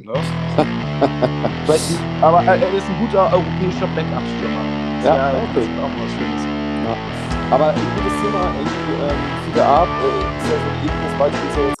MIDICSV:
0, 0, Header, 1, 5, 480
1, 0, Start_track
1, 0, Tempo, 446429
1, 172, Time_signature, 4, 2, 24, 8
1, 12629, End_track
2, 0, Start_track
2, 0, Title_t, "Transistor combo organ"
2, 0, Program_c, 0, 18
2, 7852, Note_on_c, 0, 64, 75
2, 7857, Note_on_c, 0, 68, 73
2, 7858, Note_on_c, 0, 71, 83
2, 8178, Note_off_c, 0, 64, 0
2, 8181, Note_off_c, 0, 68, 0
2, 8181, Note_off_c, 0, 71, 0
2, 8335, Note_on_c, 0, 64, 76
2, 8341, Note_on_c, 0, 68, 72
2, 8344, Note_on_c, 0, 71, 87
2, 8574, Note_off_c, 0, 64, 0
2, 8576, Note_on_c, 0, 62, 87
2, 8577, Note_off_c, 0, 68, 0
2, 8579, Note_off_c, 0, 71, 0
2, 8581, Note_on_c, 0, 69, 74
2, 8591, Note_on_c, 0, 74, 95
2, 9151, Note_off_c, 0, 62, 0
2, 9153, Note_off_c, 0, 69, 0
2, 9158, Note_off_c, 0, 74, 0
2, 9298, Note_on_c, 0, 64, 75
2, 9309, Note_on_c, 0, 68, 75
2, 9311, Note_on_c, 0, 71, 87
2, 9622, Note_off_c, 0, 64, 0
2, 9627, Note_off_c, 0, 68, 0
2, 9628, Note_off_c, 0, 71, 0
2, 9772, Note_on_c, 0, 64, 74
2, 9773, Note_on_c, 0, 68, 75
2, 9786, Note_on_c, 0, 71, 89
2, 10099, Note_off_c, 0, 64, 0
2, 10099, Note_off_c, 0, 68, 0
2, 10106, Note_off_c, 0, 71, 0
2, 10247, Note_on_c, 0, 64, 76
2, 10252, Note_on_c, 0, 68, 75
2, 10263, Note_on_c, 0, 71, 84
2, 10490, Note_on_c, 0, 62, 84
2, 10491, Note_off_c, 0, 64, 0
2, 10494, Note_off_c, 0, 68, 0
2, 10495, Note_on_c, 0, 69, 77
2, 10495, Note_on_c, 0, 74, 92
2, 10499, Note_off_c, 0, 71, 0
2, 11069, Note_off_c, 0, 62, 0
2, 11071, Note_off_c, 0, 69, 0
2, 11071, Note_off_c, 0, 74, 0
2, 11191, Note_on_c, 0, 64, 83
2, 11211, Note_on_c, 0, 68, 76
2, 11216, Note_on_c, 0, 71, 87
2, 11529, Note_off_c, 0, 64, 0
2, 11539, Note_off_c, 0, 68, 0
2, 11541, Note_off_c, 0, 71, 0
2, 11687, Note_on_c, 0, 64, 81
2, 11699, Note_on_c, 0, 71, 86
2, 11702, Note_on_c, 0, 68, 76
2, 12017, Note_off_c, 0, 64, 0
2, 12024, Note_off_c, 0, 71, 0
2, 12025, Note_off_c, 0, 68, 0
2, 12183, Note_on_c, 0, 64, 83
2, 12193, Note_on_c, 0, 68, 79
2, 12202, Note_on_c, 0, 71, 88
2, 12420, Note_off_c, 0, 64, 0
2, 12420, Note_on_c, 0, 62, 90
2, 12425, Note_off_c, 0, 68, 0
2, 12429, Note_off_c, 0, 71, 0
2, 12430, Note_on_c, 0, 69, 79
2, 12440, Note_on_c, 0, 74, 92
2, 12629, Note_off_c, 0, 62, 0
2, 12629, Note_off_c, 0, 69, 0
2, 12629, Note_off_c, 0, 74, 0
2, 12629, End_track
3, 0, Start_track
3, 0, Title_t, "Distorted electric guitar"
3, 0, Program_c, 1, 30
3, 156, Note_on_c, 1, 40, 90
3, 166, Note_on_c, 1, 47, 88
3, 177, Note_on_c, 1, 52, 98
3, 630, Note_off_c, 1, 47, 0
3, 634, Note_on_c, 1, 46, 89
3, 637, Note_off_c, 1, 40, 0
3, 640, Note_off_c, 1, 52, 0
3, 644, Note_on_c, 1, 53, 87
3, 649, Note_on_c, 1, 58, 91
3, 862, Note_off_c, 1, 46, 0
3, 867, Note_on_c, 1, 50, 83
3, 874, Note_off_c, 1, 53, 0
3, 878, Note_on_c, 1, 57, 82
3, 884, Note_off_c, 1, 58, 0
3, 889, Note_on_c, 1, 62, 92
3, 1590, Note_on_c, 1, 40, 88
3, 1593, Note_off_c, 1, 50, 0
3, 1599, Note_off_c, 1, 57, 0
3, 1603, Note_on_c, 1, 47, 90
3, 1604, Note_off_c, 1, 62, 0
3, 1610, Note_on_c, 1, 52, 99
3, 2069, Note_off_c, 1, 40, 0
3, 2081, Note_off_c, 1, 47, 0
3, 2082, Note_on_c, 1, 40, 93
3, 2085, Note_off_c, 1, 52, 0
3, 2096, Note_on_c, 1, 47, 85
3, 2105, Note_on_c, 1, 52, 99
3, 2557, Note_off_c, 1, 47, 0
3, 2559, Note_off_c, 1, 52, 0
3, 2560, Note_off_c, 1, 40, 0
3, 2561, Note_on_c, 1, 46, 78
3, 2564, Note_on_c, 1, 53, 82
3, 2576, Note_on_c, 1, 58, 101
3, 2794, Note_off_c, 1, 46, 0
3, 2798, Note_on_c, 1, 50, 92
3, 2801, Note_off_c, 1, 53, 0
3, 2807, Note_off_c, 1, 58, 0
3, 2811, Note_on_c, 1, 57, 95
3, 2819, Note_on_c, 1, 62, 98
3, 3518, Note_on_c, 1, 40, 93
3, 3519, Note_off_c, 1, 50, 0
3, 3525, Note_off_c, 1, 57, 0
3, 3527, Note_on_c, 1, 47, 90
3, 3529, Note_off_c, 1, 62, 0
3, 3538, Note_on_c, 1, 52, 98
3, 3984, Note_off_c, 1, 40, 0
3, 3997, Note_off_c, 1, 47, 0
3, 3997, Note_on_c, 1, 40, 89
3, 4008, Note_off_c, 1, 52, 0
3, 4010, Note_on_c, 1, 47, 91
3, 4024, Note_on_c, 1, 52, 95
3, 4478, Note_off_c, 1, 40, 0
3, 4481, Note_off_c, 1, 47, 0
3, 4486, Note_on_c, 1, 46, 85
3, 4491, Note_off_c, 1, 52, 0
3, 4499, Note_on_c, 1, 53, 92
3, 4508, Note_on_c, 1, 58, 97
3, 4722, Note_off_c, 1, 46, 0
3, 4728, Note_on_c, 1, 50, 87
3, 4729, Note_off_c, 1, 53, 0
3, 4733, Note_off_c, 1, 58, 0
3, 4748, Note_on_c, 1, 57, 92
3, 4758, Note_on_c, 1, 62, 100
3, 5443, Note_off_c, 1, 50, 0
3, 5453, Note_off_c, 1, 57, 0
3, 5453, Note_on_c, 1, 40, 90
3, 5458, Note_off_c, 1, 62, 0
3, 5460, Note_on_c, 1, 47, 92
3, 5474, Note_on_c, 1, 52, 96
3, 5920, Note_off_c, 1, 40, 0
3, 5923, Note_off_c, 1, 47, 0
3, 5933, Note_on_c, 1, 40, 98
3, 5936, Note_off_c, 1, 52, 0
3, 5936, Note_on_c, 1, 47, 96
3, 5948, Note_on_c, 1, 52, 95
3, 6405, Note_off_c, 1, 40, 0
3, 6406, Note_off_c, 1, 47, 0
3, 6411, Note_on_c, 1, 46, 92
3, 6413, Note_off_c, 1, 52, 0
3, 6426, Note_on_c, 1, 53, 89
3, 6433, Note_on_c, 1, 58, 92
3, 6643, Note_off_c, 1, 46, 0
3, 6648, Note_on_c, 1, 50, 86
3, 6652, Note_off_c, 1, 53, 0
3, 6655, Note_off_c, 1, 58, 0
3, 6660, Note_on_c, 1, 57, 84
3, 6667, Note_on_c, 1, 62, 92
3, 7359, Note_off_c, 1, 50, 0
3, 7363, Note_on_c, 1, 45, 89
3, 7369, Note_off_c, 1, 57, 0
3, 7373, Note_off_c, 1, 62, 0
3, 7375, Note_on_c, 1, 52, 84
3, 7382, Note_on_c, 1, 57, 96
3, 7601, Note_off_c, 1, 45, 0
3, 7603, Note_on_c, 1, 40, 83
3, 7607, Note_off_c, 1, 52, 0
3, 7610, Note_off_c, 1, 57, 0
3, 7613, Note_on_c, 1, 47, 91
3, 7626, Note_on_c, 1, 52, 88
3, 7841, Note_off_c, 1, 40, 0
3, 7846, Note_off_c, 1, 47, 0
3, 7852, Note_off_c, 1, 52, 0
3, 7854, Note_on_c, 1, 40, 88
3, 7863, Note_on_c, 1, 47, 95
3, 7876, Note_on_c, 1, 52, 101
3, 8327, Note_off_c, 1, 40, 0
3, 8331, Note_off_c, 1, 47, 0
3, 8335, Note_on_c, 1, 46, 88
3, 8338, Note_off_c, 1, 52, 0
3, 8343, Note_on_c, 1, 53, 90
3, 8359, Note_on_c, 1, 58, 101
3, 8566, Note_off_c, 1, 46, 0
3, 8570, Note_on_c, 1, 50, 86
3, 8571, Note_off_c, 1, 53, 0
3, 8579, Note_off_c, 1, 58, 0
3, 8581, Note_on_c, 1, 57, 89
3, 8591, Note_on_c, 1, 62, 96
3, 9285, Note_off_c, 1, 50, 0
3, 9290, Note_off_c, 1, 57, 0
3, 9291, Note_on_c, 1, 40, 91
3, 9295, Note_off_c, 1, 62, 0
3, 9306, Note_on_c, 1, 47, 87
3, 9314, Note_on_c, 1, 52, 91
3, 9750, Note_off_c, 1, 40, 0
3, 9760, Note_off_c, 1, 47, 0
3, 9763, Note_on_c, 1, 40, 84
3, 9771, Note_off_c, 1, 52, 0
3, 9773, Note_on_c, 1, 47, 97
3, 9784, Note_on_c, 1, 52, 104
3, 10241, Note_off_c, 1, 47, 0
3, 10242, Note_off_c, 1, 40, 0
3, 10245, Note_on_c, 1, 46, 92
3, 10252, Note_off_c, 1, 52, 0
3, 10258, Note_on_c, 1, 53, 94
3, 10266, Note_on_c, 1, 58, 88
3, 10483, Note_off_c, 1, 46, 0
3, 10489, Note_off_c, 1, 53, 0
3, 10493, Note_off_c, 1, 58, 0
3, 10494, Note_on_c, 1, 50, 83
3, 10503, Note_on_c, 1, 57, 99
3, 10510, Note_on_c, 1, 62, 97
3, 11205, Note_on_c, 1, 40, 93
3, 11208, Note_off_c, 1, 50, 0
3, 11212, Note_off_c, 1, 57, 0
3, 11214, Note_on_c, 1, 47, 97
3, 11216, Note_off_c, 1, 62, 0
3, 11221, Note_on_c, 1, 52, 92
3, 11667, Note_off_c, 1, 40, 0
3, 11680, Note_on_c, 1, 40, 89
3, 11682, Note_off_c, 1, 47, 0
3, 11691, Note_off_c, 1, 52, 0
3, 11695, Note_on_c, 1, 47, 92
3, 11704, Note_on_c, 1, 52, 97
3, 12159, Note_off_c, 1, 47, 0
3, 12161, Note_off_c, 1, 40, 0
3, 12163, Note_on_c, 1, 46, 86
3, 12168, Note_off_c, 1, 52, 0
3, 12173, Note_on_c, 1, 53, 90
3, 12186, Note_on_c, 1, 58, 102
3, 12403, Note_off_c, 1, 46, 0
3, 12407, Note_off_c, 1, 53, 0
3, 12414, Note_off_c, 1, 58, 0
3, 12417, Note_on_c, 1, 50, 89
3, 12431, Note_on_c, 1, 57, 91
3, 12438, Note_on_c, 1, 62, 90
3, 12629, Note_off_c, 1, 50, 0
3, 12629, Note_off_c, 1, 57, 0
3, 12629, Note_off_c, 1, 62, 0
3, 12629, End_track
4, 0, Start_track
4, 0, Title_t, "Fingered electric bass"
4, 0, Program_c, 2, 33
4, 179, Note_on_c, 2, 28, 86
4, 623, Note_off_c, 2, 28, 0
4, 652, Note_on_c, 2, 34, 86
4, 876, Note_off_c, 2, 34, 0
4, 897, Note_on_c, 2, 38, 89
4, 1572, Note_off_c, 2, 38, 0
4, 1622, Note_on_c, 2, 28, 87
4, 2064, Note_off_c, 2, 28, 0
4, 2103, Note_on_c, 2, 28, 82
4, 2545, Note_off_c, 2, 28, 0
4, 2572, Note_on_c, 2, 34, 86
4, 2796, Note_off_c, 2, 34, 0
4, 2832, Note_on_c, 2, 38, 86
4, 3500, Note_off_c, 2, 38, 0
4, 3553, Note_on_c, 2, 28, 91
4, 3990, Note_off_c, 2, 28, 0
4, 4041, Note_on_c, 2, 28, 88
4, 4474, Note_off_c, 2, 28, 0
4, 4511, Note_on_c, 2, 34, 93
4, 4726, Note_off_c, 2, 34, 0
4, 4749, Note_on_c, 2, 38, 88
4, 5418, Note_off_c, 2, 38, 0
4, 5468, Note_on_c, 2, 28, 87
4, 5908, Note_off_c, 2, 28, 0
4, 5949, Note_on_c, 2, 28, 89
4, 6388, Note_off_c, 2, 28, 0
4, 6432, Note_on_c, 2, 34, 87
4, 6646, Note_off_c, 2, 34, 0
4, 6671, Note_on_c, 2, 38, 93
4, 7339, Note_off_c, 2, 38, 0
4, 7384, Note_on_c, 2, 33, 86
4, 7602, Note_off_c, 2, 33, 0
4, 7622, Note_on_c, 2, 28, 91
4, 7841, Note_off_c, 2, 28, 0
4, 7861, Note_on_c, 2, 28, 85
4, 8304, Note_off_c, 2, 28, 0
4, 8359, Note_on_c, 2, 34, 89
4, 8570, Note_off_c, 2, 34, 0
4, 8584, Note_on_c, 2, 38, 85
4, 9256, Note_off_c, 2, 38, 0
4, 9307, Note_on_c, 2, 28, 86
4, 9748, Note_off_c, 2, 28, 0
4, 9781, Note_on_c, 2, 28, 91
4, 10224, Note_off_c, 2, 28, 0
4, 10257, Note_on_c, 2, 34, 85
4, 10479, Note_off_c, 2, 34, 0
4, 10506, Note_on_c, 2, 38, 88
4, 11178, Note_off_c, 2, 38, 0
4, 11226, Note_on_c, 2, 28, 89
4, 11668, Note_off_c, 2, 28, 0
4, 11698, Note_on_c, 2, 28, 92
4, 12144, Note_off_c, 2, 28, 0
4, 12187, Note_on_c, 2, 34, 91
4, 12405, Note_off_c, 2, 34, 0
4, 12424, Note_on_c, 2, 38, 89
4, 12629, Note_off_c, 2, 38, 0
4, 12629, End_track
5, 0, Start_track
5, 0, Title_t, "Drums"
5, 7856, Note_on_c, 9, 36, 107
5, 7857, Note_on_c, 9, 46, 48
5, 7964, Note_off_c, 9, 36, 0
5, 7964, Note_off_c, 9, 46, 0
5, 8334, Note_on_c, 9, 46, 49
5, 8346, Note_on_c, 9, 38, 103
5, 8442, Note_off_c, 9, 46, 0
5, 8454, Note_off_c, 9, 38, 0
5, 8579, Note_on_c, 9, 36, 107
5, 8686, Note_off_c, 9, 36, 0
5, 8823, Note_on_c, 9, 46, 53
5, 8930, Note_off_c, 9, 46, 0
5, 9059, Note_on_c, 9, 36, 86
5, 9167, Note_off_c, 9, 36, 0
5, 9302, Note_on_c, 9, 46, 55
5, 9313, Note_on_c, 9, 38, 101
5, 9409, Note_off_c, 9, 46, 0
5, 9421, Note_off_c, 9, 38, 0
5, 9782, Note_on_c, 9, 36, 98
5, 9783, Note_on_c, 9, 46, 53
5, 9889, Note_off_c, 9, 36, 0
5, 9890, Note_off_c, 9, 46, 0
5, 10261, Note_on_c, 9, 46, 50
5, 10273, Note_on_c, 9, 38, 104
5, 10369, Note_off_c, 9, 46, 0
5, 10381, Note_off_c, 9, 38, 0
5, 10500, Note_on_c, 9, 36, 108
5, 10607, Note_off_c, 9, 36, 0
5, 10745, Note_on_c, 9, 46, 53
5, 10852, Note_off_c, 9, 46, 0
5, 10979, Note_on_c, 9, 36, 83
5, 11086, Note_off_c, 9, 36, 0
5, 11217, Note_on_c, 9, 46, 50
5, 11229, Note_on_c, 9, 38, 97
5, 11325, Note_off_c, 9, 46, 0
5, 11337, Note_off_c, 9, 38, 0
5, 11694, Note_on_c, 9, 46, 50
5, 11695, Note_on_c, 9, 36, 102
5, 11802, Note_off_c, 9, 46, 0
5, 11803, Note_off_c, 9, 36, 0
5, 12176, Note_on_c, 9, 46, 51
5, 12188, Note_on_c, 9, 38, 103
5, 12284, Note_off_c, 9, 46, 0
5, 12296, Note_off_c, 9, 38, 0
5, 12414, Note_on_c, 9, 36, 105
5, 12522, Note_off_c, 9, 36, 0
5, 12629, End_track
0, 0, End_of_file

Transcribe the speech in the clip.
ne? aber er ist ein guter europäischer Backup-Stürmer. Das ja, wär, okay. Das wäre auch mal was Schönes. Ja. Aber gutes Thema, irgendwie, ähm, Fiete Arp äh, ist ja so ein ähnliches Beispiel, ist ja jetzt